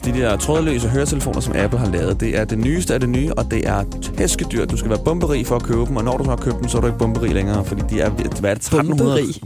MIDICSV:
0, 0, Header, 1, 6, 480
1, 0, Start_track
1, 0, Key_signature, -4, "minor"
1, 0, Tempo, 517241
1, 37, Time_signature, 4, 2, 24, 8
1, 7812, End_track
2, 0, Start_track
2, 0, Title_t, "Analog polysynth"
2, 0, Program_c, 0, 90
2, 36, Note_on_c, 0, 61, 94
2, 36, Note_on_c, 0, 68, 85
2, 37, Note_on_c, 0, 65, 87
2, 37, Note_on_c, 0, 73, 106
2, 982, Note_off_c, 0, 61, 0
2, 982, Note_off_c, 0, 68, 0
2, 983, Note_off_c, 0, 65, 0
2, 983, Note_off_c, 0, 73, 0
2, 1717, Note_on_c, 0, 64, 68
2, 1717, Note_on_c, 0, 67, 70
2, 1718, Note_on_c, 0, 60, 75
2, 1718, Note_on_c, 0, 72, 79
2, 1929, Note_off_c, 0, 60, 0
2, 1929, Note_off_c, 0, 64, 0
2, 1929, Note_off_c, 0, 67, 0
2, 1929, Note_off_c, 0, 72, 0
2, 3635, Note_on_c, 0, 65, 71
2, 3636, Note_on_c, 0, 68, 71
2, 3848, Note_off_c, 0, 65, 0
2, 3848, Note_off_c, 0, 68, 0
2, 3876, Note_on_c, 0, 60, 90
2, 3876, Note_on_c, 0, 65, 86
2, 3876, Note_on_c, 0, 68, 82
2, 3877, Note_on_c, 0, 72, 109
2, 5048, Note_off_c, 0, 60, 0
2, 5048, Note_off_c, 0, 65, 0
2, 5048, Note_off_c, 0, 68, 0
2, 5048, Note_off_c, 0, 72, 0
2, 5076, Note_on_c, 0, 60, 83
2, 5076, Note_on_c, 0, 65, 75
2, 5076, Note_on_c, 0, 68, 77
2, 5076, Note_on_c, 0, 77, 88
2, 5168, Note_off_c, 0, 60, 0
2, 5168, Note_off_c, 0, 65, 0
2, 5168, Note_off_c, 0, 68, 0
2, 5168, Note_off_c, 0, 77, 0
2, 5195, Note_on_c, 0, 60, 85
2, 5195, Note_on_c, 0, 65, 78
2, 5195, Note_on_c, 0, 68, 78
2, 5196, Note_on_c, 0, 75, 94
2, 5767, Note_off_c, 0, 60, 0
2, 5767, Note_off_c, 0, 65, 0
2, 5767, Note_off_c, 0, 68, 0
2, 5768, Note_off_c, 0, 75, 0
2, 5795, Note_on_c, 0, 61, 81
2, 5795, Note_on_c, 0, 65, 73
2, 5795, Note_on_c, 0, 70, 71
2, 5795, Note_on_c, 0, 73, 88
2, 7447, Note_off_c, 0, 61, 0
2, 7447, Note_off_c, 0, 65, 0
2, 7447, Note_off_c, 0, 70, 0
2, 7447, Note_off_c, 0, 73, 0
2, 7476, Note_on_c, 0, 61, 77
2, 7476, Note_on_c, 0, 65, 75
2, 7476, Note_on_c, 0, 70, 74
2, 7476, Note_on_c, 0, 75, 84
2, 7688, Note_off_c, 0, 61, 0
2, 7688, Note_off_c, 0, 65, 0
2, 7688, Note_off_c, 0, 70, 0
2, 7688, Note_off_c, 0, 75, 0
2, 7716, Note_on_c, 0, 61, 98
2, 7717, Note_on_c, 0, 65, 85
2, 7717, Note_on_c, 0, 68, 88
2, 7717, Note_on_c, 0, 73, 101
2, 7812, Note_off_c, 0, 61, 0
2, 7812, Note_off_c, 0, 65, 0
2, 7812, Note_off_c, 0, 68, 0
2, 7812, Note_off_c, 0, 73, 0
2, 7812, End_track
3, 0, Start_track
3, 0, Title_t, "Analog synth pad"
3, 0, Program_c, 1, 89
3, 0, Note_on_c, 1, 53, 83
3, 0, Note_on_c, 1, 61, 76
3, 36, Note_on_c, 1, 68, 86
3, 37, Note_on_c, 1, 56, 73
3, 968, Note_off_c, 1, 53, 0
3, 969, Note_off_c, 1, 61, 0
3, 987, Note_off_c, 1, 68, 0
3, 988, Note_off_c, 1, 56, 0
3, 997, Note_on_c, 1, 55, 73
3, 998, Note_on_c, 1, 60, 71
3, 998, Note_on_c, 1, 67, 87
3, 999, Note_on_c, 1, 52, 81
3, 1947, Note_off_c, 1, 55, 0
3, 1948, Note_off_c, 1, 60, 0
3, 1948, Note_off_c, 1, 67, 0
3, 1949, Note_off_c, 1, 52, 0
3, 1958, Note_on_c, 1, 68, 96
3, 1959, Note_on_c, 1, 53, 85
3, 1959, Note_on_c, 1, 56, 77
3, 1959, Note_on_c, 1, 60, 77
3, 3859, Note_off_c, 1, 68, 0
3, 3876, Note_on_c, 1, 70, 92
3, 5761, Note_off_c, 1, 56, 0
3, 5761, Note_off_c, 1, 60, 0
3, 5796, Note_on_c, 1, 58, 81
3, 5798, Note_on_c, 1, 61, 80
3, 7679, Note_off_c, 1, 70, 0
3, 7681, Note_off_c, 1, 53, 0
3, 7698, Note_off_c, 1, 58, 0
3, 7698, Note_off_c, 1, 61, 0
3, 7716, Note_on_c, 1, 68, 96
3, 7717, Note_on_c, 1, 53, 86
3, 7717, Note_on_c, 1, 56, 74
3, 7717, Note_on_c, 1, 61, 76
3, 7812, Note_off_c, 1, 53, 0
3, 7812, Note_off_c, 1, 56, 0
3, 7812, Note_off_c, 1, 61, 0
3, 7812, Note_off_c, 1, 68, 0
3, 7812, End_track
4, 0, Start_track
4, 0, Title_t, "Synth arpeggio sound"
4, 0, Program_c, 2, 84
4, 38, Note_on_c, 2, 53, 78
4, 106, Note_off_c, 2, 53, 0
4, 159, Note_on_c, 2, 56, 78
4, 199, Note_off_c, 2, 56, 0
4, 278, Note_on_c, 2, 61, 72
4, 347, Note_off_c, 2, 61, 0
4, 398, Note_on_c, 2, 65, 78
4, 467, Note_off_c, 2, 65, 0
4, 518, Note_on_c, 2, 53, 79
4, 586, Note_off_c, 2, 53, 0
4, 638, Note_on_c, 2, 56, 82
4, 679, Note_off_c, 2, 56, 0
4, 758, Note_on_c, 2, 61, 74
4, 826, Note_off_c, 2, 61, 0
4, 877, Note_on_c, 2, 65, 75
4, 946, Note_off_c, 2, 65, 0
4, 997, Note_on_c, 2, 52, 80
4, 1066, Note_off_c, 2, 52, 0
4, 1117, Note_on_c, 2, 55, 79
4, 1159, Note_off_c, 2, 55, 0
4, 1237, Note_on_c, 2, 60, 73
4, 1306, Note_off_c, 2, 60, 0
4, 1357, Note_on_c, 2, 64, 80
4, 1426, Note_off_c, 2, 64, 0
4, 1477, Note_on_c, 2, 52, 87
4, 1546, Note_off_c, 2, 52, 0
4, 1597, Note_on_c, 2, 55, 78
4, 1638, Note_off_c, 2, 55, 0
4, 1717, Note_on_c, 2, 60, 69
4, 1786, Note_off_c, 2, 60, 0
4, 1838, Note_on_c, 2, 64, 74
4, 1906, Note_off_c, 2, 64, 0
4, 1957, Note_on_c, 2, 53, 83
4, 2026, Note_off_c, 2, 53, 0
4, 2078, Note_on_c, 2, 56, 77
4, 2119, Note_off_c, 2, 56, 0
4, 2198, Note_on_c, 2, 60, 76
4, 2266, Note_off_c, 2, 60, 0
4, 2318, Note_on_c, 2, 65, 78
4, 2386, Note_off_c, 2, 65, 0
4, 2436, Note_on_c, 2, 53, 79
4, 2506, Note_off_c, 2, 53, 0
4, 2557, Note_on_c, 2, 56, 82
4, 2599, Note_off_c, 2, 56, 0
4, 2677, Note_on_c, 2, 60, 77
4, 2746, Note_off_c, 2, 60, 0
4, 2798, Note_on_c, 2, 65, 76
4, 2866, Note_off_c, 2, 65, 0
4, 2917, Note_on_c, 2, 53, 81
4, 2986, Note_off_c, 2, 53, 0
4, 3037, Note_on_c, 2, 56, 76
4, 3078, Note_off_c, 2, 56, 0
4, 3156, Note_on_c, 2, 60, 72
4, 3226, Note_off_c, 2, 60, 0
4, 3277, Note_on_c, 2, 65, 75
4, 3346, Note_off_c, 2, 65, 0
4, 3397, Note_on_c, 2, 53, 82
4, 3466, Note_off_c, 2, 53, 0
4, 3518, Note_on_c, 2, 56, 80
4, 3559, Note_off_c, 2, 56, 0
4, 3637, Note_on_c, 2, 60, 74
4, 3706, Note_off_c, 2, 60, 0
4, 3757, Note_on_c, 2, 65, 73
4, 3826, Note_off_c, 2, 65, 0
4, 3877, Note_on_c, 2, 53, 81
4, 3946, Note_off_c, 2, 53, 0
4, 3998, Note_on_c, 2, 56, 75
4, 4039, Note_off_c, 2, 56, 0
4, 4117, Note_on_c, 2, 60, 73
4, 4186, Note_off_c, 2, 60, 0
4, 4236, Note_on_c, 2, 65, 81
4, 4306, Note_off_c, 2, 65, 0
4, 4357, Note_on_c, 2, 53, 84
4, 4426, Note_off_c, 2, 53, 0
4, 4479, Note_on_c, 2, 56, 83
4, 4519, Note_off_c, 2, 56, 0
4, 4599, Note_on_c, 2, 60, 75
4, 4667, Note_off_c, 2, 60, 0
4, 4718, Note_on_c, 2, 65, 74
4, 4787, Note_off_c, 2, 65, 0
4, 4837, Note_on_c, 2, 53, 80
4, 4906, Note_off_c, 2, 53, 0
4, 4958, Note_on_c, 2, 56, 81
4, 4999, Note_off_c, 2, 56, 0
4, 5079, Note_on_c, 2, 60, 76
4, 5147, Note_off_c, 2, 60, 0
4, 5198, Note_on_c, 2, 65, 76
4, 5267, Note_off_c, 2, 65, 0
4, 5318, Note_on_c, 2, 53, 87
4, 5386, Note_off_c, 2, 53, 0
4, 5438, Note_on_c, 2, 56, 74
4, 5479, Note_off_c, 2, 56, 0
4, 5558, Note_on_c, 2, 60, 75
4, 5626, Note_off_c, 2, 60, 0
4, 5678, Note_on_c, 2, 65, 74
4, 5746, Note_off_c, 2, 65, 0
4, 5797, Note_on_c, 2, 53, 82
4, 5866, Note_off_c, 2, 53, 0
4, 5916, Note_on_c, 2, 58, 76
4, 5958, Note_off_c, 2, 58, 0
4, 6037, Note_on_c, 2, 61, 73
4, 6106, Note_off_c, 2, 61, 0
4, 6157, Note_on_c, 2, 65, 80
4, 6226, Note_off_c, 2, 65, 0
4, 6276, Note_on_c, 2, 53, 83
4, 6346, Note_off_c, 2, 53, 0
4, 6397, Note_on_c, 2, 58, 79
4, 6438, Note_off_c, 2, 58, 0
4, 6517, Note_on_c, 2, 61, 78
4, 6586, Note_off_c, 2, 61, 0
4, 6638, Note_on_c, 2, 65, 74
4, 6706, Note_off_c, 2, 65, 0
4, 6755, Note_on_c, 2, 53, 83
4, 6825, Note_off_c, 2, 53, 0
4, 6876, Note_on_c, 2, 58, 76
4, 6918, Note_off_c, 2, 58, 0
4, 6996, Note_on_c, 2, 61, 73
4, 7066, Note_off_c, 2, 61, 0
4, 7116, Note_on_c, 2, 65, 82
4, 7186, Note_off_c, 2, 65, 0
4, 7236, Note_on_c, 2, 53, 85
4, 7305, Note_off_c, 2, 53, 0
4, 7356, Note_on_c, 2, 58, 78
4, 7398, Note_off_c, 2, 58, 0
4, 7475, Note_on_c, 2, 61, 76
4, 7545, Note_off_c, 2, 61, 0
4, 7597, Note_on_c, 2, 65, 73
4, 7666, Note_off_c, 2, 65, 0
4, 7716, Note_on_c, 2, 53, 79
4, 7786, Note_off_c, 2, 53, 0
4, 7812, End_track
5, 0, Start_track
5, 0, Title_t, "Analog synth bass"
5, 0, Program_c, 3, 38
5, 37, Note_on_c, 3, 37, 99
5, 138, Note_off_c, 3, 37, 0
5, 158, Note_on_c, 3, 37, 78
5, 258, Note_off_c, 3, 37, 0
5, 278, Note_on_c, 3, 37, 89
5, 378, Note_off_c, 3, 37, 0
5, 398, Note_on_c, 3, 37, 84
5, 498, Note_off_c, 3, 37, 0
5, 518, Note_on_c, 3, 37, 104
5, 618, Note_off_c, 3, 37, 0
5, 638, Note_on_c, 3, 37, 78
5, 738, Note_off_c, 3, 37, 0
5, 759, Note_on_c, 3, 37, 98
5, 859, Note_off_c, 3, 37, 0
5, 880, Note_on_c, 3, 37, 82
5, 979, Note_off_c, 3, 37, 0
5, 998, Note_on_c, 3, 36, 94
5, 1098, Note_off_c, 3, 36, 0
5, 1120, Note_on_c, 3, 34, 75
5, 1219, Note_off_c, 3, 34, 0
5, 1239, Note_on_c, 3, 36, 95
5, 1338, Note_off_c, 3, 36, 0
5, 1358, Note_on_c, 3, 36, 79
5, 1458, Note_off_c, 3, 36, 0
5, 1477, Note_on_c, 3, 36, 106
5, 1578, Note_off_c, 3, 36, 0
5, 1597, Note_on_c, 3, 36, 77
5, 1697, Note_off_c, 3, 36, 0
5, 1718, Note_on_c, 3, 36, 97
5, 1818, Note_off_c, 3, 36, 0
5, 1837, Note_on_c, 3, 31, 82
5, 1938, Note_off_c, 3, 31, 0
5, 1957, Note_on_c, 3, 29, 94
5, 2058, Note_off_c, 3, 29, 0
5, 2078, Note_on_c, 3, 29, 75
5, 2178, Note_off_c, 3, 29, 0
5, 2197, Note_on_c, 3, 29, 91
5, 2297, Note_off_c, 3, 29, 0
5, 2318, Note_on_c, 3, 29, 82
5, 2418, Note_off_c, 3, 29, 0
5, 2436, Note_on_c, 3, 29, 100
5, 2537, Note_off_c, 3, 29, 0
5, 2557, Note_on_c, 3, 41, 74
5, 2658, Note_off_c, 3, 41, 0
5, 2677, Note_on_c, 3, 29, 92
5, 2778, Note_off_c, 3, 29, 0
5, 2797, Note_on_c, 3, 29, 79
5, 2897, Note_off_c, 3, 29, 0
5, 2917, Note_on_c, 3, 29, 98
5, 3017, Note_off_c, 3, 29, 0
5, 3035, Note_on_c, 3, 29, 78
5, 3137, Note_off_c, 3, 29, 0
5, 3156, Note_on_c, 3, 36, 91
5, 3257, Note_off_c, 3, 36, 0
5, 3276, Note_on_c, 3, 29, 81
5, 3377, Note_off_c, 3, 29, 0
5, 3396, Note_on_c, 3, 29, 106
5, 3497, Note_off_c, 3, 29, 0
5, 3515, Note_on_c, 3, 29, 77
5, 3617, Note_off_c, 3, 29, 0
5, 3635, Note_on_c, 3, 29, 91
5, 3737, Note_off_c, 3, 29, 0
5, 3756, Note_on_c, 3, 29, 80
5, 3857, Note_off_c, 3, 29, 0
5, 3876, Note_on_c, 3, 29, 100
5, 3977, Note_off_c, 3, 29, 0
5, 3995, Note_on_c, 3, 29, 77
5, 4097, Note_off_c, 3, 29, 0
5, 4115, Note_on_c, 3, 29, 86
5, 4217, Note_off_c, 3, 29, 0
5, 4235, Note_on_c, 3, 29, 87
5, 4337, Note_off_c, 3, 29, 0
5, 4356, Note_on_c, 3, 29, 102
5, 4457, Note_off_c, 3, 29, 0
5, 4476, Note_on_c, 3, 29, 77
5, 4577, Note_off_c, 3, 29, 0
5, 4598, Note_on_c, 3, 29, 96
5, 4698, Note_off_c, 3, 29, 0
5, 4717, Note_on_c, 3, 29, 85
5, 4817, Note_off_c, 3, 29, 0
5, 4836, Note_on_c, 3, 29, 97
5, 4937, Note_off_c, 3, 29, 0
5, 4956, Note_on_c, 3, 27, 76
5, 5057, Note_off_c, 3, 27, 0
5, 5076, Note_on_c, 3, 29, 94
5, 5177, Note_off_c, 3, 29, 0
5, 5195, Note_on_c, 3, 29, 79
5, 5297, Note_off_c, 3, 29, 0
5, 5315, Note_on_c, 3, 29, 103
5, 5417, Note_off_c, 3, 29, 0
5, 5436, Note_on_c, 3, 29, 74
5, 5537, Note_off_c, 3, 29, 0
5, 5556, Note_on_c, 3, 29, 95
5, 5657, Note_off_c, 3, 29, 0
5, 5677, Note_on_c, 3, 29, 78
5, 5778, Note_off_c, 3, 29, 0
5, 5796, Note_on_c, 3, 34, 101
5, 5897, Note_off_c, 3, 34, 0
5, 5916, Note_on_c, 3, 34, 72
5, 6017, Note_off_c, 3, 34, 0
5, 6037, Note_on_c, 3, 34, 90
5, 6138, Note_off_c, 3, 34, 0
5, 6157, Note_on_c, 3, 34, 84
5, 6258, Note_off_c, 3, 34, 0
5, 6276, Note_on_c, 3, 34, 107
5, 6377, Note_off_c, 3, 34, 0
5, 6398, Note_on_c, 3, 46, 73
5, 6498, Note_off_c, 3, 46, 0
5, 6518, Note_on_c, 3, 34, 92
5, 6618, Note_off_c, 3, 34, 0
5, 6637, Note_on_c, 3, 34, 84
5, 6737, Note_off_c, 3, 34, 0
5, 6756, Note_on_c, 3, 34, 97
5, 6857, Note_off_c, 3, 34, 0
5, 6877, Note_on_c, 3, 34, 78
5, 6978, Note_off_c, 3, 34, 0
5, 6996, Note_on_c, 3, 41, 95
5, 7097, Note_off_c, 3, 41, 0
5, 7117, Note_on_c, 3, 34, 80
5, 7218, Note_off_c, 3, 34, 0
5, 7237, Note_on_c, 3, 34, 106
5, 7338, Note_off_c, 3, 34, 0
5, 7357, Note_on_c, 3, 34, 77
5, 7457, Note_off_c, 3, 34, 0
5, 7477, Note_on_c, 3, 34, 93
5, 7578, Note_off_c, 3, 34, 0
5, 7597, Note_on_c, 3, 34, 84
5, 7697, Note_off_c, 3, 34, 0
5, 7717, Note_on_c, 3, 37, 100
5, 7812, Note_off_c, 3, 37, 0
5, 7812, End_track
6, 0, Start_track
6, 0, Title_t, "Drums"
6, 36, Note_on_c, 9, 42, 66
6, 38, Note_on_c, 9, 36, 112
6, 129, Note_off_c, 9, 42, 0
6, 130, Note_off_c, 9, 36, 0
6, 157, Note_on_c, 9, 42, 40
6, 250, Note_off_c, 9, 42, 0
6, 276, Note_on_c, 9, 42, 92
6, 369, Note_off_c, 9, 42, 0
6, 397, Note_on_c, 9, 42, 41
6, 490, Note_off_c, 9, 42, 0
6, 517, Note_on_c, 9, 39, 114
6, 517, Note_on_c, 9, 42, 66
6, 518, Note_on_c, 9, 36, 114
6, 610, Note_off_c, 9, 36, 0
6, 610, Note_off_c, 9, 39, 0
6, 610, Note_off_c, 9, 42, 0
6, 638, Note_on_c, 9, 42, 38
6, 731, Note_off_c, 9, 42, 0
6, 758, Note_on_c, 9, 42, 92
6, 851, Note_off_c, 9, 42, 0
6, 878, Note_on_c, 9, 42, 40
6, 971, Note_off_c, 9, 42, 0
6, 998, Note_on_c, 9, 36, 112
6, 999, Note_on_c, 9, 42, 66
6, 1091, Note_off_c, 9, 36, 0
6, 1092, Note_off_c, 9, 42, 0
6, 1119, Note_on_c, 9, 39, 37
6, 1119, Note_on_c, 9, 42, 43
6, 1212, Note_off_c, 9, 39, 0
6, 1212, Note_off_c, 9, 42, 0
6, 1239, Note_on_c, 9, 42, 97
6, 1332, Note_off_c, 9, 42, 0
6, 1359, Note_on_c, 9, 42, 42
6, 1452, Note_off_c, 9, 42, 0
6, 1478, Note_on_c, 9, 36, 109
6, 1479, Note_on_c, 9, 39, 111
6, 1479, Note_on_c, 9, 42, 69
6, 1479, Note_on_c, 9, 48, 60
6, 1571, Note_off_c, 9, 36, 0
6, 1572, Note_off_c, 9, 39, 0
6, 1572, Note_off_c, 9, 42, 0
6, 1572, Note_off_c, 9, 48, 0
6, 1599, Note_on_c, 9, 42, 43
6, 1599, Note_on_c, 9, 48, 62
6, 1692, Note_off_c, 9, 42, 0
6, 1692, Note_off_c, 9, 48, 0
6, 1719, Note_on_c, 9, 42, 95
6, 1812, Note_off_c, 9, 42, 0
6, 1838, Note_on_c, 9, 42, 40
6, 1838, Note_on_c, 9, 45, 78
6, 1931, Note_off_c, 9, 42, 0
6, 1931, Note_off_c, 9, 45, 0
6, 1957, Note_on_c, 9, 36, 117
6, 1958, Note_on_c, 9, 42, 78
6, 1958, Note_on_c, 9, 47, 44
6, 2050, Note_off_c, 9, 36, 0
6, 2051, Note_off_c, 9, 42, 0
6, 2051, Note_off_c, 9, 47, 0
6, 2078, Note_on_c, 9, 42, 35
6, 2171, Note_off_c, 9, 42, 0
6, 2198, Note_on_c, 9, 42, 81
6, 2290, Note_off_c, 9, 42, 0
6, 2318, Note_on_c, 9, 42, 56
6, 2411, Note_off_c, 9, 42, 0
6, 2437, Note_on_c, 9, 36, 115
6, 2438, Note_on_c, 9, 42, 77
6, 2438, Note_on_c, 9, 47, 49
6, 2530, Note_off_c, 9, 36, 0
6, 2531, Note_off_c, 9, 42, 0
6, 2531, Note_off_c, 9, 47, 0
6, 2677, Note_on_c, 9, 42, 82
6, 2770, Note_off_c, 9, 42, 0
6, 2797, Note_on_c, 9, 42, 53
6, 2890, Note_off_c, 9, 42, 0
6, 2916, Note_on_c, 9, 36, 120
6, 2918, Note_on_c, 9, 42, 78
6, 2918, Note_on_c, 9, 47, 50
6, 3009, Note_off_c, 9, 36, 0
6, 3010, Note_off_c, 9, 42, 0
6, 3010, Note_off_c, 9, 47, 0
6, 3037, Note_on_c, 9, 42, 37
6, 3130, Note_off_c, 9, 42, 0
6, 3157, Note_on_c, 9, 42, 80
6, 3250, Note_off_c, 9, 42, 0
6, 3276, Note_on_c, 9, 36, 61
6, 3277, Note_on_c, 9, 42, 52
6, 3369, Note_off_c, 9, 36, 0
6, 3370, Note_off_c, 9, 42, 0
6, 3396, Note_on_c, 9, 36, 116
6, 3397, Note_on_c, 9, 42, 81
6, 3397, Note_on_c, 9, 47, 55
6, 3489, Note_off_c, 9, 36, 0
6, 3490, Note_off_c, 9, 42, 0
6, 3490, Note_off_c, 9, 47, 0
6, 3516, Note_on_c, 9, 42, 38
6, 3609, Note_off_c, 9, 42, 0
6, 3636, Note_on_c, 9, 42, 79
6, 3729, Note_off_c, 9, 42, 0
6, 3756, Note_on_c, 9, 42, 48
6, 3849, Note_off_c, 9, 42, 0
6, 3876, Note_on_c, 9, 36, 118
6, 3876, Note_on_c, 9, 42, 78
6, 3876, Note_on_c, 9, 47, 54
6, 3969, Note_off_c, 9, 36, 0
6, 3969, Note_off_c, 9, 42, 0
6, 3969, Note_off_c, 9, 47, 0
6, 3996, Note_on_c, 9, 42, 35
6, 4089, Note_off_c, 9, 42, 0
6, 4116, Note_on_c, 9, 42, 78
6, 4208, Note_off_c, 9, 42, 0
6, 4235, Note_on_c, 9, 42, 54
6, 4328, Note_off_c, 9, 42, 0
6, 4355, Note_on_c, 9, 42, 77
6, 4355, Note_on_c, 9, 47, 58
6, 4356, Note_on_c, 9, 36, 122
6, 4448, Note_off_c, 9, 42, 0
6, 4448, Note_off_c, 9, 47, 0
6, 4449, Note_off_c, 9, 36, 0
6, 4595, Note_on_c, 9, 42, 82
6, 4688, Note_off_c, 9, 42, 0
6, 4716, Note_on_c, 9, 42, 49
6, 4809, Note_off_c, 9, 42, 0
6, 4835, Note_on_c, 9, 42, 78
6, 4835, Note_on_c, 9, 47, 63
6, 4836, Note_on_c, 9, 36, 122
6, 4928, Note_off_c, 9, 42, 0
6, 4928, Note_off_c, 9, 47, 0
6, 4929, Note_off_c, 9, 36, 0
6, 4956, Note_on_c, 9, 42, 39
6, 5049, Note_off_c, 9, 42, 0
6, 5075, Note_on_c, 9, 42, 80
6, 5168, Note_off_c, 9, 42, 0
6, 5196, Note_on_c, 9, 42, 53
6, 5288, Note_off_c, 9, 42, 0
6, 5315, Note_on_c, 9, 42, 78
6, 5315, Note_on_c, 9, 47, 69
6, 5316, Note_on_c, 9, 36, 118
6, 5408, Note_off_c, 9, 42, 0
6, 5408, Note_off_c, 9, 47, 0
6, 5409, Note_off_c, 9, 36, 0
6, 5435, Note_on_c, 9, 42, 36
6, 5528, Note_off_c, 9, 42, 0
6, 5556, Note_on_c, 9, 42, 75
6, 5649, Note_off_c, 9, 42, 0
6, 5676, Note_on_c, 9, 42, 51
6, 5769, Note_off_c, 9, 42, 0
6, 5797, Note_on_c, 9, 36, 120
6, 5797, Note_on_c, 9, 42, 79
6, 5797, Note_on_c, 9, 47, 72
6, 5889, Note_off_c, 9, 36, 0
6, 5889, Note_off_c, 9, 42, 0
6, 5889, Note_off_c, 9, 47, 0
6, 5917, Note_on_c, 9, 42, 34
6, 6010, Note_off_c, 9, 42, 0
6, 6037, Note_on_c, 9, 42, 78
6, 6037, Note_on_c, 9, 47, 75
6, 6130, Note_off_c, 9, 42, 0
6, 6130, Note_off_c, 9, 47, 0
6, 6157, Note_on_c, 9, 42, 53
6, 6250, Note_off_c, 9, 42, 0
6, 6276, Note_on_c, 9, 42, 74
6, 6276, Note_on_c, 9, 47, 79
6, 6277, Note_on_c, 9, 36, 124
6, 6369, Note_off_c, 9, 36, 0
6, 6369, Note_off_c, 9, 42, 0
6, 6369, Note_off_c, 9, 47, 0
6, 6516, Note_on_c, 9, 42, 77
6, 6516, Note_on_c, 9, 47, 76
6, 6609, Note_off_c, 9, 42, 0
6, 6609, Note_off_c, 9, 47, 0
6, 6636, Note_on_c, 9, 42, 50
6, 6729, Note_off_c, 9, 42, 0
6, 6756, Note_on_c, 9, 42, 76
6, 6756, Note_on_c, 9, 47, 78
6, 6757, Note_on_c, 9, 36, 127
6, 6849, Note_off_c, 9, 36, 0
6, 6849, Note_off_c, 9, 42, 0
6, 6849, Note_off_c, 9, 47, 0
6, 6876, Note_on_c, 9, 42, 39
6, 6969, Note_off_c, 9, 42, 0
6, 6997, Note_on_c, 9, 42, 80
6, 6997, Note_on_c, 9, 47, 83
6, 7090, Note_off_c, 9, 42, 0
6, 7090, Note_off_c, 9, 47, 0
6, 7117, Note_on_c, 9, 36, 61
6, 7117, Note_on_c, 9, 42, 52
6, 7210, Note_off_c, 9, 36, 0
6, 7210, Note_off_c, 9, 42, 0
6, 7237, Note_on_c, 9, 36, 127
6, 7237, Note_on_c, 9, 42, 74
6, 7237, Note_on_c, 9, 47, 82
6, 7330, Note_off_c, 9, 36, 0
6, 7330, Note_off_c, 9, 42, 0
6, 7330, Note_off_c, 9, 47, 0
6, 7357, Note_on_c, 9, 42, 36
6, 7450, Note_off_c, 9, 42, 0
6, 7477, Note_on_c, 9, 42, 75
6, 7477, Note_on_c, 9, 47, 85
6, 7570, Note_off_c, 9, 42, 0
6, 7570, Note_off_c, 9, 47, 0
6, 7598, Note_on_c, 9, 42, 51
6, 7690, Note_off_c, 9, 42, 0
6, 7717, Note_on_c, 9, 36, 122
6, 7717, Note_on_c, 9, 42, 74
6, 7717, Note_on_c, 9, 47, 91
6, 7810, Note_off_c, 9, 36, 0
6, 7810, Note_off_c, 9, 42, 0
6, 7810, Note_off_c, 9, 47, 0
6, 7812, End_track
0, 0, End_of_file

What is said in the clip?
De der trådløse høretelefoner, som Apple har lavet. Det er det nyeste af det nye, og det er tæskedyrt. Du skal være bomberig for at købe dem, og når du så har købt dem, så er du ikke bomberig længere, fordi de er, hvad er det, 1300, Bomberig.